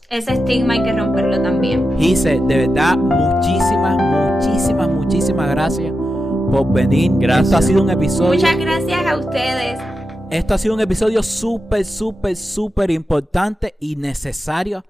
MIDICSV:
0, 0, Header, 1, 2, 480
1, 0, Start_track
1, 0, Key_signature, 0, "major"
1, 0, Tempo, 476569
1, 285, Time_signature, 3, 2, 24, 8
1, 3644, Tempo, 519481
1, 4604, Tempo, 569260
1, 5084, Tempo, 598205
1, 5564, Tempo, 639659
1, 11138, End_track
2, 0, Start_track
2, 0, Title_t, "Grand piano"
2, 0, Program_c, 0, 0
2, 291, Note_on_c, 0, 36, 40
2, 293, Note_on_c, 0, 72, 51
2, 420, Note_on_c, 0, 64, 31
2, 460, Control_c, 0, 64, 127
2, 524, Note_on_c, 0, 60, 32
2, 608, Note_off_c, 0, 64, 0
2, 658, Note_on_c, 0, 55, 32
2, 721, Note_off_c, 0, 60, 0
2, 768, Note_on_c, 0, 76, 63
2, 776, Note_off_c, 0, 72, 0
2, 908, Note_on_c, 0, 64, 36
2, 1031, Note_on_c, 0, 60, 37
2, 1045, Note_off_c, 0, 55, 0
2, 1096, Note_off_c, 0, 64, 0
2, 1135, Note_off_c, 0, 76, 0
2, 1141, Note_on_c, 0, 55, 35
2, 1146, Note_on_c, 0, 74, 63
2, 1217, Note_off_c, 0, 60, 0
2, 1238, Note_on_c, 0, 72, 63
2, 1262, Note_off_c, 0, 74, 0
2, 1376, Note_on_c, 0, 64, 37
2, 1486, Note_on_c, 0, 60, 35
2, 1522, Note_off_c, 0, 55, 0
2, 1567, Note_off_c, 0, 64, 0
2, 1606, Note_off_c, 0, 72, 0
2, 1608, Note_on_c, 0, 71, 52
2, 1615, Note_on_c, 0, 55, 34
2, 1682, Note_off_c, 0, 60, 0
2, 1697, Note_off_c, 0, 36, 0
2, 1715, Note_on_c, 0, 72, 54
2, 1726, Note_on_c, 0, 36, 48
2, 1731, Note_off_c, 0, 71, 0
2, 1754, Control_c, 0, 64, 0
2, 1806, Note_off_c, 0, 55, 0
2, 1850, Note_on_c, 0, 64, 36
2, 1887, Control_c, 0, 64, 127
2, 1962, Note_on_c, 0, 60, 38
2, 2042, Note_off_c, 0, 64, 0
2, 2070, Note_on_c, 0, 55, 36
2, 2157, Note_off_c, 0, 60, 0
2, 2314, Note_on_c, 0, 64, 42
2, 2424, Note_on_c, 0, 60, 39
2, 2458, Note_off_c, 0, 55, 0
2, 2508, Note_off_c, 0, 64, 0
2, 2559, Note_on_c, 0, 55, 42
2, 2622, Note_off_c, 0, 60, 0
2, 2785, Note_on_c, 0, 64, 46
2, 2907, Note_off_c, 0, 72, 0
2, 2913, Note_on_c, 0, 60, 40
2, 2940, Note_off_c, 0, 55, 0
2, 2983, Note_off_c, 0, 64, 0
2, 3039, Note_on_c, 0, 55, 39
2, 3108, Note_off_c, 0, 60, 0
2, 3113, Note_off_c, 0, 36, 0
2, 3131, Note_on_c, 0, 77, 76
2, 3152, Note_on_c, 0, 41, 54
2, 3158, Note_off_c, 0, 55, 0
2, 3179, Control_c, 0, 64, 0
2, 3274, Note_on_c, 0, 65, 46
2, 3373, Control_c, 0, 64, 127
2, 3403, Note_on_c, 0, 60, 43
2, 3470, Note_off_c, 0, 65, 0
2, 3531, Note_on_c, 0, 55, 42
2, 3596, Note_off_c, 0, 60, 0
2, 3628, Note_on_c, 0, 81, 89
2, 3630, Note_off_c, 0, 77, 0
2, 3759, Note_on_c, 0, 65, 50
2, 3875, Note_on_c, 0, 60, 42
2, 3900, Note_off_c, 0, 55, 0
2, 3943, Note_off_c, 0, 65, 0
2, 3982, Note_off_c, 0, 81, 0
2, 3986, Note_on_c, 0, 55, 47
2, 3988, Note_on_c, 0, 79, 89
2, 4062, Note_off_c, 0, 60, 0
2, 4107, Note_off_c, 0, 79, 0
2, 4111, Note_on_c, 0, 74, 76
2, 4242, Note_on_c, 0, 65, 46
2, 4362, Note_on_c, 0, 60, 43
2, 4375, Note_off_c, 0, 55, 0
2, 4433, Note_off_c, 0, 65, 0
2, 4477, Note_on_c, 0, 55, 37
2, 4558, Note_off_c, 0, 60, 0
2, 4564, Note_off_c, 0, 41, 0
2, 4580, Note_off_c, 0, 74, 0
2, 4594, Note_on_c, 0, 74, 63
2, 4598, Note_on_c, 0, 36, 49
2, 4604, Note_off_c, 0, 55, 0
2, 4620, Control_c, 0, 64, 0
2, 4713, Note_on_c, 0, 64, 39
2, 4771, Control_c, 0, 64, 127
2, 4830, Note_on_c, 0, 62, 36
2, 4908, Note_off_c, 0, 64, 0
2, 4955, Note_on_c, 0, 55, 39
2, 5029, Note_off_c, 0, 62, 0
2, 5072, Note_on_c, 0, 72, 52
2, 5079, Note_off_c, 0, 74, 0
2, 5207, Note_on_c, 0, 64, 40
2, 5314, Note_on_c, 0, 62, 40
2, 5341, Note_off_c, 0, 55, 0
2, 5395, Note_off_c, 0, 64, 0
2, 5441, Note_on_c, 0, 55, 40
2, 5511, Note_off_c, 0, 62, 0
2, 5686, Note_on_c, 0, 64, 39
2, 5796, Note_off_c, 0, 72, 0
2, 5802, Note_on_c, 0, 62, 39
2, 5825, Note_off_c, 0, 55, 0
2, 5876, Note_off_c, 0, 64, 0
2, 5924, Note_on_c, 0, 55, 37
2, 5997, Note_off_c, 0, 62, 0
2, 6013, Note_off_c, 0, 36, 0
2, 6046, Note_off_c, 0, 55, 0
2, 6051, Note_on_c, 0, 36, 47
2, 6062, Control_c, 0, 64, 0
2, 6218, Note_on_c, 0, 43, 48
2, 6223, Control_c, 0, 64, 127
2, 6375, Note_on_c, 0, 48, 51
2, 6557, Note_on_c, 0, 52, 51
2, 6732, Note_on_c, 0, 55, 50
2, 6914, Note_on_c, 0, 60, 49
2, 7099, Note_on_c, 0, 62, 45
2, 7316, Note_on_c, 0, 64, 43
2, 7514, Note_on_c, 0, 67, 43
2, 7720, Note_on_c, 0, 72, 42
2, 7935, Note_on_c, 0, 74, 40
2, 8152, Note_on_c, 0, 76, 44
2, 8289, Note_off_c, 0, 36, 0
2, 8384, Note_on_c, 0, 79, 43
2, 8456, Note_off_c, 0, 43, 0
2, 8613, Note_off_c, 0, 48, 0
2, 8795, Note_off_c, 0, 52, 0
2, 8970, Note_off_c, 0, 55, 0
2, 9152, Note_off_c, 0, 60, 0
2, 9337, Note_off_c, 0, 62, 0
2, 9554, Note_off_c, 0, 64, 0
2, 9752, Note_off_c, 0, 67, 0
2, 9957, Note_off_c, 0, 72, 0
2, 10039, Note_off_c, 0, 74, 0
2, 10039, Note_off_c, 0, 76, 0
2, 10041, Note_off_c, 0, 79, 0
2, 10588, Control_c, 0, 64, 0
2, 11138, End_track
0, 0, End_of_file